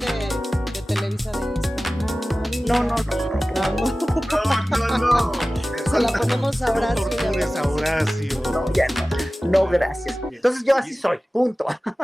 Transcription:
0.00 snare, closed hi-hat
0.07 G#1 C4 D4 G4 C5, clap, shaker
0.22 closed hi-hat
0.30 B3 C#4 F#4 A#4, open hi-hat, shaker
0.44 closed hi-hat, shaker
0.52 G#1 B3 C#4 F#4 A#4, kick, shaker
0.67 snare
0.75 open hi-hat, shaker
0.89 G#2, closed hi-hat, shaker
0.97 clap, shaker
1.11 closed hi-hat
1.19 D#1, open hi-hat, shaker
1.33 B3 C#4 F#4 A#4, closed hi-hat, shaker
1.41 B3 C#4 F#4 B4, shaker
1.56 G#1, closed hi-hat
1.64 B3 C#4 F#4 C#5, kick, open hi-hat, shaker
1.78 snare, closed hi-hat, shaker
1.86 D#2 B3 C#4 F#4 B4, clap, shaker
2.00 kick, closed hi-hat
2.08 B3 C#4 F#4 A#4, open hi-hat, shaker
2.22 closed hi-hat, shaker
2.30 C#2 D#4 E4 F#4 B4, kick, shaker
2.45 snare
2.53 open hi-hat, claves, shaker
2.67 G#1, closed hi-hat, shaker
2.75 clap, shaker
2.89 closed hi-hat
2.97 G#1, snare, open hi-hat, shaker
3.11 D#4 E4 F#4 B4 C#5, closed hi-hat, shaker
3.19 D#4 E4 F#4 C#5, shaker
3.34 C#2
3.41 D#4 E4 F#4 D#5 F#5, kick, open hi-hat, shaker
3.56 F#5, snare, closed hi-hat, shaker
3.63 F#1 D#4 E4 F#4 C#5, clap, shaker
3.78 G#5, closed hi-hat, claves
3.86 B3 E4 G#4 A4, open hi-hat, shaker
4.00 closed hi-hat, shaker
4.08 F#1 B3 E4 G#4 A4, kick, shaker
4.22 snare
4.30 open hi-hat, claves, shaker
4.45 F#2, closed hi-hat, shaker
4.53 clap, shaker
4.67 closed hi-hat
4.75 C#2, open hi-hat, shaker
4.89 B3 E4 G#4 A4 C#6, closed hi-hat, shaker
4.97 B3 E4 G#4 A4 C#6, shaker
5.11 F#1 B5, closed hi-hat
5.19 B3 E4 G#4 A4, kick, open hi-hat, shaker
5.34 snare, closed hi-hat, shaker
5.41 A1 B3 E4 G#4 A4, clap, shaker
5.56 kick, closed hi-hat
5.64 C4 D4 G4 B4, open hi-hat, shaker
5.78 closed hi-hat, shaker
5.86 A1 C4 D4 G4 B4, kick, shaker
6.00 snare
6.08 open hi-hat, claves, shaker
6.22 A2, closed hi-hat, shaker
6.30 clap, shaker
6.45 closed hi-hat
6.53 E1, open hi-hat, shaker
6.67 C4 D4 G4 A4 B4, closed hi-hat, shaker
6.75 C4 D4 G4 C5, shaker
6.89 A1
6.97 C4 D4 G4 D5, kick, open hi-hat, shaker
7.11 D5, snare, closed hi-hat, shaker
7.19 G#1 C4 D4 G4 C5, clap
7.33 C5, closed hi-hat, claves
7.41 B3 C#4 F#4 A#4 C5, open hi-hat, shaker
7.55 closed hi-hat, shaker
7.63 G#1 B3 C#4 F#4 A#4, kick, shaker
7.78 snare
7.86 open hi-hat, claves, shaker
8.00 G#2, closed hi-hat, shaker
8.08 G#4, clap, shaker
8.22 closed hi-hat
8.30 D#1, snare, open hi-hat, shaker
8.45 B3 C#4 F#4 A#4, closed hi-hat, shaker
8.52 B3 C#4 F#4 B4, shaker
8.67 G#1, closed hi-hat
8.75 kick, open hi-hat, shaker
8.89 snare, closed hi-hat, shaker
8.97 D#2, clap, shaker
9.11 B3 C#4 F#4 G#4 A#4, kick, closed hi-hat
9.19 snare, open hi-hat, shaker
9.33 closed hi-hat, shaker
9.41 C#4 D#4 E4 F#4 B4 F#5, sub drop
9.56 snare
10.08 snare
10.22 C#4 D#4 E4 F#4 B4

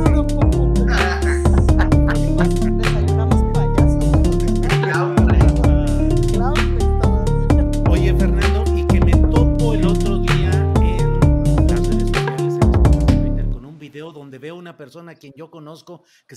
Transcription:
Already playing: D2 D3 G3
0.06 D1 D4, kick, closed hi-hat
0.29 closed hi-hat
0.41 A1 D#4, kick
0.52 C3 F4, closed hi-hat
0.76 G3, closed hi-hat
0.99 D2 G4, clap, closed hi-hat
1.22 D2 F4, closed hi-hat
1.45 D1 G3, kick, closed hi-hat
1.58 D1, kick
1.68 D1 D2 D#4, kick, closed hi-hat
1.92 D1 D3 D4, kick, closed hi-hat
2.15 D3, open hi-hat
2.27 D#4
2.38 F3 F4, closed hi-hat
2.45 closed hi-hat
2.51 closed hi-hat
2.56 closed hi-hat
2.61 A3, closed hi-hat
2.85 D3, clap, closed hi-hat
2.97 F2
3.08 D3 G4, closed hi-hat
3.31 D1 A3 A4, kick, closed hi-hat
3.54 D3 A#4, closed hi-hat
3.78 D1 D3 D4, kick, closed hi-hat
4.01 A1 D3, open hi-hat
4.13 D1 D#4, kick
4.24 F3 F4, closed hi-hat
4.32 closed hi-hat
4.40 closed hi-hat
4.48 A3, closed hi-hat
4.55 closed hi-hat
4.63 closed hi-hat
4.71 D3 G4, clap, closed hi-hat
4.83 cross-stick
4.94 D3 F4, closed hi-hat
5.17 A1 A3, kick, closed hi-hat
5.30 A1, kick
5.41 A1 D3 D4, kick, closed hi-hat
5.48 closed hi-hat
5.56 closed hi-hat
5.64 D1 D3 D4, kick, closed hi-hat
5.87 D2, open hi-hat
5.99 D#4
6.10 C3 F4, closed hi-hat
6.17 closed hi-hat
6.23 closed hi-hat
6.28 closed hi-hat
6.34 G3, closed hi-hat
6.57 D2, clap, closed hi-hat
6.80 D2 G4, closed hi-hat
7.03 D1 G3 A4, kick, closed hi-hat
7.27 D3 A#4, closed hi-hat
7.50 D1 D4, kick, closed hi-hat
7.73 closed hi-hat
7.86 A1 D#4, kick
7.97 C3 F4, closed hi-hat
8.20 G3, closed hi-hat
8.43 D2 G4, clap, closed hi-hat
8.66 D2 F4, closed hi-hat
8.90 D1 G3, kick, closed hi-hat
9.02 D1, kick
9.12 D1 D2 D#4, kick, closed hi-hat
9.36 D1 D3 D4, kick, closed hi-hat
9.59 D3, open hi-hat
9.72 D#4
9.83 F3 F4, closed hi-hat
9.89 closed hi-hat
9.95 closed hi-hat
10.00 closed hi-hat
10.06 A3, closed hi-hat
10.29 D3, clap, closed hi-hat
10.41 F2
10.52 D3 G4, closed hi-hat
10.75 D1 A3 A4, kick, closed hi-hat
10.99 D3 A#4, closed hi-hat
11.22 D1 D3 D4, kick, closed hi-hat
11.45 A1 D3, open hi-hat
11.58 D1 D#4, kick
11.69 F3 F4, closed hi-hat
11.76 closed hi-hat
11.84 closed hi-hat
11.92 A3, closed hi-hat
12.00 closed hi-hat
12.07 closed hi-hat
12.15 D3 G4, clap, closed hi-hat
12.28 cross-stick
12.38 D3 F4, closed hi-hat
12.61 A1 A3, kick, closed hi-hat
12.74 A1, kick
12.85 A1 D3 D4, kick, closed hi-hat
12.93 closed hi-hat
13.00 closed hi-hat
13.08 D1 D3 F3 A3 C4 D4, snare, floor tom

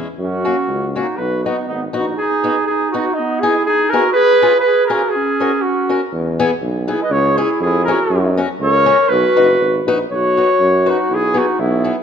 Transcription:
0.19 F#2 C#4 F#4
0.45 A#3 C#4 F#4
0.68 C#2
0.95 A#3 C#4 D#4 F#4
1.17 B1 B4
1.22 F#4
1.44 B3 D#4 F#4
1.50 B3
1.67 G#1 D#4
1.74 B3
1.93 A#1 B3 D#4 F#4
1.99 D#4
2.18 D#4 G#4
2.44 B3 D#4 F#4
2.66 G#4
2.70 D#4
2.91 B3 D#4 F#4
2.98 D#4
3.14 D#4
3.19 B3
3.41 B3 D#4 G#4
3.45 E4
3.66 D#4 G#4
3.90 B3 D#4 G#4 A#4
3.95 F#4
4.13 G#4 B4
4.42 C#4 F4 G#4
4.60 B4
4.66 G#4
4.87 C#4 F4 G#4 A#4
4.91 F#4
5.09 G#4
5.16 C#4
5.40 C#4 F#4 A#4
5.62 F#4
5.67 C#4
5.89 C#4 F#4 A#4
6.12 E2
6.40 B3 E4 G#4
6.61 B1
6.88 B3 E4 G#4
7.02 B4 D#5
7.10 C#2 C#5
7.15 G#4
7.37 C#4 E4 G#4
7.42 E4
7.60 F2 G#4
7.66 E4
7.85 C#4 E4 G#4 A#4
7.91 F#4
8.10 F#2
8.37 C#4 F#4 A#4
8.60 C#2 A#4 C#5
8.86 C#4 F#4 A#4
9.09 B1 B4
9.13 F#4
9.36 F#1 D#4 F#4 B4
9.60 G#1
9.85 A#1 D#4 F#4 B4
10.10 B1 C#5
10.15 F#4
10.37 D#4 F#4 B4
10.59 F#2
10.86 D#4 F#4 B4
11.10 B1 E4
11.14 G#4
11.34 B3 E4 F#4 G#4
11.38 D#4
11.59 B1 B3 E4
11.84 B3 E4 G#4

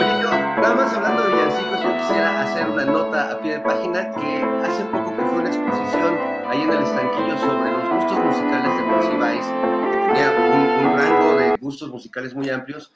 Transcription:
Already playing: D2 G#3 E4 B4 F#5
0.08 G#3
0.32 C#2 E5
0.57 A3 E4 C#5
0.82 A3
1.05 D2 D5
1.32 A3 F#4 B4
1.56 A3 F#5
1.81 E2 E5
2.09 G#3 E4 D5
2.35 G#3
2.59 A2 C#5
2.87 A3 E4 C#5
3.13 A3
3.38 A3
3.64 A3 B3 E4 C#5
3.90 A3
4.15 A2 C4 A4
4.42 A3 E4 C5
4.67 F4
4.93 A2 E4
5.18 B3 C4 F4 B4
5.44 D4
5.68 G#2 B3 E5
5.92 D4 E4 B4
6.19 C4
6.44 B3 D5
6.68 A3 D4 E4 B4
6.92 B3
7.17 A2 C4 C5
7.42 C4 E4 A4
7.68 F4
7.90 E2 E4 B4
8.14 B3 C4 E4 G#4
8.39 D4
8.64 F2 C4
8.88 A3 E4 F4 C5
9.12 D4
9.37 C4 A4
9.63 A3 F4 C5
9.86 G4
10.09 D2 A4
10.13 F5
10.36 B3 F4 B4
10.82 E2 G#4 E5
11.10 B3 E4 B4

